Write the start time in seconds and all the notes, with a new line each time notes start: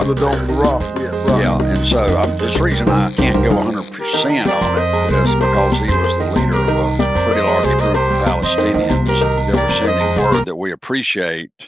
Already playing: G#3 G#4 C5
0.01 C2, high bongo, low bongo, high conga, short guiro
0.17 G3 G4 A#4, high timbale, short guiro
0.33 high bongo, high conga, high timbale, long guiro
0.48 D#3 D#4 D#5, high bongo, high conga
0.64 high bongo, high conga, high timbale, short guiro
0.80 F2 G#3 G#4 C5, short guiro
0.96 high bongo, high conga, high timbale, long guiro
1.12 G#3 G#4 C5, high bongo, high conga
1.28 C2, high bongo, low bongo, high conga, high timbale, low timbale, short guiro
1.44 D#3 D#4 D#5, high bongo, high conga, short guiro
1.59 D#3 D#4 D#5, high bongo, high conga, long guiro
1.75 high conga, high timbale
1.91 G3 G4 A#4, high bongo, high conga, short guiro
2.07 F2 D#3 D#4 D#5, high conga, high timbale, short guiro
2.23 high bongo, high conga, high timbale, long guiro
2.39 G#3 G#4 C5, high conga, high timbale
2.55 C2, high bongo, low bongo, high conga, short guiro
2.71 G3 G4 A#4, high timbale, short guiro
2.87 C2 G4 A#4 C5, low bongo, low conga, high timbale, long guiro
3.18 C2 G4 A#4 C5, low bongo, low conga, high timbale, long guiro
3.34 C2 G4 A#4 C5, low bongo, low conga, high timbale, long guiro
3.50 F2 D#4 F4 G#4, low bongo, low conga, high timbale, long guiro
3.99 G4 A#4
4.13 D#3 D#4 D#5, cowbell, high conga, low agogo, long guiro
4.30 high conga, low agogo
4.45 G3 G4 A#4 D5 G5, cowbell, high conga, short guiro
4.61 F2 C4 C5 C6, high conga, low agogo, short guiro
4.77 C5 D#5, cowbell, high conga, low agogo, long guiro
4.93 G#3 G#4 G#5, high conga, low agogo
5.08 C2 G#4 C5, cowbell, high conga, short guiro
5.24 A#3 G4 A#4 A#5, cowbell, high conga, short guiro
5.41 G4 C5, cowbell, high conga, low agogo, long guiro
5.56 G3 G4 G5, high conga
5.72 cowbell, high conga, low agogo, short guiro
5.88 F2 C4 G#4 C5 C6, low agogo, short guiro
6.04 cowbell, high conga, low agogo, long guiro
6.20 D#3 D#4 D#5, high conga
6.36 C2 C4 C5 C6, cowbell, high conga, low timbale, low agogo, short guiro
6.52 G4 A#4, short guiro
6.67 D#3 D#4 D#5, cowbell, high conga, low agogo, long guiro
6.84 high conga, low agogo
6.99 G3 G4 A#4 D5 G5, cowbell, high conga, short guiro
7.15 F2 C4 C5 C6, high conga, low agogo, short guiro
7.31 C5 D#5, cowbell, high conga, low agogo, long guiro
7.47 G#3 G#4 G#5, high conga, low agogo
7.63 C2 G#4 C5, cowbell, high conga, low timbale, short guiro
7.78 A#3 A#4 C5 D#5 A#5, cowbell, short guiro
7.94 G4 C5, cowbell, high conga, low agogo, long guiro
8.10 G3 G4 G5, high conga
8.26 cowbell, high conga, low agogo, short guiro
8.42 F2 C4 C5 D#5 C6, low agogo, short guiro
8.58 cowbell, high conga, high timbale, low agogo, long guiro
8.74 D2 D#3 D#4 D#5, high conga, high timbale
8.90 C2 C4 C5 C6, cowbell, high conga, low agogo, short guiro
9.06 G4 A#4, low timbale, short guiro
9.21 D#3 D#4 D#5, cowbell, high conga, low agogo, long guiro
9.37 high conga, low agogo
9.53 G3 G4 A#4 D5 G5, cowbell, high conga, short guiro
9.69 F2 C4 C5 C6, high conga, low agogo, short guiro
9.85 C5 D#5, cowbell, high conga, low agogo, long guiro
10.00 G#3 G#4 G#5, high conga, low agogo
10.16 C2 G#4 C5, cowbell, high conga, short guiro
10.32 A#3 G4 A#4 A#5, cowbell, high conga, short guiro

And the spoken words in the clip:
Over the dome there. of the rock, yeah, right. Yeah, and so I'm, this reason I can't go 100% on it is because he was the leader of a pretty large group of Palestinians that were sending word that we appreciate.